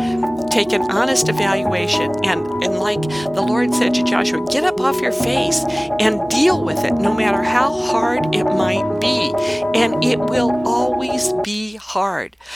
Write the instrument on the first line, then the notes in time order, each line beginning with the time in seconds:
upright piano
Already playing: D#2 F#5
0.09 F#4
0.23 D#4 A5
0.38 D#5
0.51 A5
0.66 F#4
0.80 A5
0.96 D#5
1.09 F#4
1.22 D#3
1.37 A5
1.52 D#5
1.66 G#2 G#5
1.79 G#4
1.93 D#4 B5
2.09 D#5
2.23 B5
2.35 G#4
2.51 B5
2.66 D#5
2.81 G#4
2.96 D#3
3.11 B5
3.25 D#5
3.40 B2 G#5
3.57 G#4
3.72 D#4 B5
3.87 D#5
4.02 B5
4.18 G#4
4.32 B5
4.47 D#5
4.61 G#4
4.76 F#3
4.91 B5
5.06 D#5
5.20 C#2 D#5
5.35 D#5 G#5
5.40 D#4
5.48 E4
5.63 D#5 G#5
5.76 G#5
5.90 D#5 G#5
6.05 E4
6.19 D#5 G#5
6.32 D#4 G#5
6.48 G#2 D#5 G#5
6.62 E4
6.71 D#4
6.77 D#5 G#5
6.90 D#2 D#5
7.04 D#4 D#5 A5
7.17 F#4
7.33 D#5 A5
7.46 A5
7.60 D#5 A5
7.74 F#4
7.89 D#5 A5
8.02 D#4 A5
8.16 D#3 D#5 A5
8.31 F#4
8.41 D#4
8.45 D#5 A5
8.61 G#2 D#5
8.76 D#5 B5
8.80 D#4
8.90 G#4
9.03 D#5 B5
9.17 B5
9.34 D#5 B5
9.48 G#4
9.62 D#5 B5
9.76 D#4 B5
9.92 D#5 B5
9.96 D#3
10.05 G#4
10.14 D#4
10.20 D#5 B5
10.34 B1 D#5
10.48 D#5 G#5
10.54 D#4
10.64 F#4
10.79 D#5 G#5
10.92 G#5
11.09 D#5 G#5
11.24 F#4
11.38 D#5 G#5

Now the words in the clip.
take an honest evaluation and and like the Lord said to Joshua, get up off your face and deal with it no matter how hard it might be. And it will always be hard.